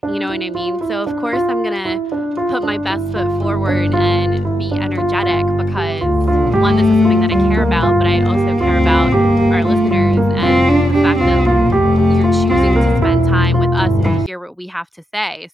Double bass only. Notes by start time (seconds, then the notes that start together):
2.64 G1
5.23 G1
6.01 D2
6.52 G1
7.31 D2
7.83 G1
8.61 D2
9.12 G1
9.90 G1
10.42 F1
11.20 C2
11.71 F1
12.50 C2
13.02 E1
13.79 G1